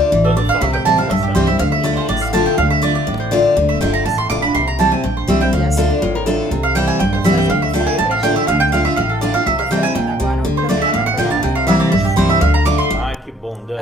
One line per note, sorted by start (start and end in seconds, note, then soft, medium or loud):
0.00 0.10 D3 medium
0.00 0.11 A3 medium
0.00 0.11 D4 medium
0.00 0.12 F4 medium
0.00 0.17 D5 loud
0.12 0.49 A1 medium
0.12 0.36 E3 medium
0.24 0.36 A4 medium
0.37 0.60 D3 medium
0.37 0.49 D5 medium
0.49 0.60 F5 loud
0.61 0.80 C2 medium
0.61 1.08 C3 medium
0.61 0.73 E5 medium
0.73 0.85 G5 medium
0.85 1.07 A1 medium
0.85 0.98 E3 medium
0.85 0.98 G3 medium
0.85 0.99 C4 medium
0.85 0.97 E4 medium
0.85 0.98 A5 loud
0.98 1.11 C4 medium
0.98 1.10 E4 medium
0.98 1.09 F5 loud
1.10 1.31 A#1 medium
1.10 1.58 G2 medium
1.10 1.22 E5 medium
1.23 1.35 G4 medium
1.35 1.56 C2 medium
1.35 1.47 E3 medium
1.35 1.47 G3 loud
1.35 1.48 C4 loud
1.35 1.46 E4 medium
1.35 1.47 C5 medium
1.47 1.60 C4 medium
1.47 1.59 E4 medium
1.47 1.59 E5 medium
1.59 1.96 D2 loud
1.59 1.82 D3 medium
1.59 1.71 F5 loud
1.72 1.84 E5 medium
1.84 2.07 D3 medium
1.84 2.08 A3 loud
1.84 2.08 D4 loud
1.84 2.08 F4 medium
1.84 1.96 D5 medium
1.97 2.08 C5 medium
2.08 2.45 A1 medium
2.08 2.56 A2 medium
2.08 2.21 D5 medium
2.21 2.33 F5 medium
2.33 2.57 D3 medium
2.33 2.57 A3 loud
2.33 2.57 D4 loud
2.33 2.58 F4 loud
2.33 2.46 A5 loud
2.46 2.57 G5 loud
2.58 2.95 D2 loud
2.58 2.80 D3 medium
2.58 2.70 F5 medium
2.70 2.82 E5 medium
2.82 3.06 D3 medium
2.82 3.06 A3 medium
2.82 3.06 D4 loud
2.82 3.07 F4 medium
2.82 2.94 D5 medium
2.95 3.29 D5 medium
3.07 3.44 A1 medium
3.07 3.54 A2 medium
3.20 3.32 C5 medium
3.31 3.55 D3 medium
3.31 3.55 A3 loud
3.31 3.56 D4 loud
3.31 3.56 F4 loud
3.31 3.60 D5 loud
3.56 3.75 D2 loud
3.56 3.79 D3 medium
3.69 3.81 E5 medium
3.81 4.02 G1 medium
3.81 4.04 D3 medium
3.81 4.05 A3 medium
3.81 4.05 D4 medium
3.81 4.05 F4 loud
3.81 3.93 G5 medium
3.94 4.05 A#5 loud
4.05 4.26 A1 medium
4.05 4.53 A2 medium
4.05 4.18 A5 medium
4.18 4.29 C6 loud
4.30 4.51 A#1 medium
4.30 4.42 D3 medium
4.30 4.42 A3 loud
4.30 4.43 D4 medium
4.30 4.41 F4 loud
4.30 4.42 D6 loud
4.42 4.55 D4 medium
4.42 4.54 F4 medium
4.42 4.54 B5 loud
4.55 4.92 C2 loud
4.55 5.02 C3 medium
4.55 4.67 C6 loud
4.67 4.79 A#5 loud
4.79 4.91 E3 medium
4.79 4.92 G3 medium
4.79 4.92 C4 medium
4.79 4.90 E4 medium
4.79 4.91 A5 medium
4.91 5.04 C4 soft
4.91 5.03 E4 medium
4.91 5.03 G#5 medium
5.04 5.25 A#1 medium
5.04 5.51 G2 medium
5.04 5.16 G5 medium
5.17 5.28 C5 medium
5.28 5.49 C2 medium
5.28 5.40 E3 medium
5.28 5.41 G3 loud
5.28 5.41 C4 loud
5.28 5.39 E4 loud
5.28 5.41 E5 medium
5.41 5.53 C4 medium
5.41 5.52 E4 medium
5.41 5.52 G5 loud
5.53 5.90 D2 loud
5.53 5.76 D3 medium
5.53 5.88 F5 medium
5.77 6.01 D3 medium
5.77 6.01 A3 medium
5.77 6.01 D4 loud
5.77 6.02 F4 medium
5.77 5.91 A4 medium
5.90 6.03 D4 medium
6.02 6.39 A1 medium
6.02 6.49 A2 medium
6.02 6.15 F4 loud
6.15 6.26 A#4 loud
6.26 6.50 D3 medium
6.26 6.50 A3 loud
6.26 6.51 D4 loud
6.26 6.51 F4 loud
6.26 6.55 A4 loud
6.51 6.88 C2 medium
6.51 6.98 C3 medium
6.63 6.75 F5 loud
6.75 6.99 E3 medium
6.75 6.99 G3 medium
6.75 7.00 C4 medium
6.75 7.00 E4 loud
6.75 6.87 G5 medium
6.88 6.99 G#5 loud
6.99 7.21 A#1 medium
6.99 7.47 G2 medium
6.99 7.12 G5 medium
7.13 7.25 C5 medium
7.24 7.46 C2 medium
7.24 7.48 E3 medium
7.24 7.49 G3 medium
7.24 7.49 C4 loud
7.24 7.49 E4 loud
7.24 7.37 E5 medium
7.38 7.49 G5 loud
7.49 7.86 D2 loud
7.49 7.72 D3 medium
7.49 7.62 F5 medium
7.62 7.73 E5 medium
7.73 7.97 D3 medium
7.73 7.98 A3 medium
7.73 7.98 D4 medium
7.73 7.98 F4 loud
7.73 7.86 G5 medium
7.87 7.98 G#5 loud
7.98 8.36 A1 medium
7.98 8.46 A2 medium
7.98 8.10 A5 loud
8.11 8.22 F5 medium
8.23 8.47 D3 medium
8.23 8.47 A3 medium
8.23 8.47 D4 loud
8.23 8.48 F4 loud
8.23 8.35 G5 loud
8.36 8.47 E5 loud
8.47 8.85 D2 loud
8.47 8.71 D3 loud
8.47 8.60 F5 medium
8.60 8.72 G5 loud
8.72 8.85 D3 medium
8.72 8.85 A3 medium
8.72 8.85 D4 medium
8.72 8.84 F4 loud
8.72 8.84 F5 medium
8.85 8.97 D4 soft
8.85 8.97 F4 medium
8.85 8.96 E5 loud
8.96 9.34 A1 medium
8.96 9.44 A2 medium
8.96 9.09 F5 loud
9.09 9.21 A4 medium
9.21 9.34 D3 medium
9.21 9.34 A3 medium
9.21 9.34 D4 loud
9.21 9.33 F4 loud
9.21 9.34 D5 medium
9.34 9.47 D4 soft
9.34 9.46 F4 medium
9.34 9.46 F5 loud
9.46 9.83 C2 loud
9.46 9.93 C3 medium
9.46 9.58 E5 medium
9.59 9.70 F5 loud
9.71 9.83 E3 medium
9.71 9.83 G3 medium
9.71 9.84 C4 medium
9.71 9.82 E4 loud
9.71 9.83 G5 loud
9.83 9.96 C4 medium
9.83 9.95 E4 medium
9.83 9.94 G#5 loud
9.95 10.16 A#1 medium
9.95 10.19 A#2 medium
9.95 10.30 G5 medium
10.20 10.41 C2 medium
10.20 10.43 C3 medium
10.45 10.82 D2 medium
10.45 10.67 D3 medium
10.57 10.69 C5 medium
10.69 10.92 D3 medium
10.69 10.93 A3 medium
10.69 10.93 D4 loud
10.69 10.93 F4 medium
10.69 10.81 D5 medium
10.82 10.93 E5 loud
10.94 11.15 A1 medium
10.94 11.41 A2 medium
10.94 11.06 F5 medium
11.06 11.18 F#5 loud
11.17 11.39 A#1 medium
11.17 11.30 D3 medium
11.17 11.31 A3 medium
11.17 11.31 D4 loud
11.17 11.29 F4 loud
11.17 11.30 G5 medium
11.30 11.43 D4 medium
11.30 11.42 F4 medium
11.30 11.43 A5 loud
11.43 11.80 C2 medium
11.43 11.90 C3 medium
11.43 11.55 G5 medium
11.55 11.67 F5 loud
11.67 11.91 E3 medium
11.67 11.91 G3 medium
11.67 11.91 C4 loud
11.67 11.92 E4 medium
11.67 11.80 E5 loud
11.80 11.92 D5 medium
11.92 12.13 A#1 medium
11.92 12.39 G2 medium
11.92 12.04 E5 medium
12.05 12.16 G4 medium
12.16 12.38 C2 medium
12.16 12.40 E3 medium
12.16 12.40 G3 loud
12.16 12.41 C4 loud
12.16 12.41 E4 loud
12.16 12.29 C5 medium
12.29 12.41 E5 loud
12.41 12.78 D2 loud
12.41 12.64 D3 loud
12.41 12.54 F5 medium
12.54 12.65 A#5 loud
12.65 12.89 D3 medium
12.65 12.90 A3 medium
12.65 12.90 D4 loud
12.65 12.90 F4 loud
12.65 12.78 D6 loud
12.78 13.01 C6 loud
12.91 13.15 A1 medium
12.91 13.15 A2 medium